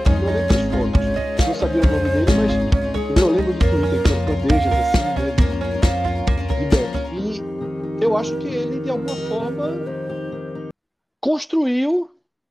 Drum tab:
SD |--o---o-|--o---o-|--o---o-|--o---o-|
FT |o--ooo-o|o--ooo-o|o--ooo-o|o--ooo-o|
BD |o-o-o-o-|o-o-o-o-|o-o-o-o-|o-o-o-o-|

SD |--------|--------|
FT |--------|--------|
BD |--------|--------|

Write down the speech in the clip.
Eu, eu lembro das fotos. Não sabia o nome dele, mas eu lembro do Twitter que tinha as bandejas assim, né, de, de, de back. E eu acho que ele, de alguma forma, construiu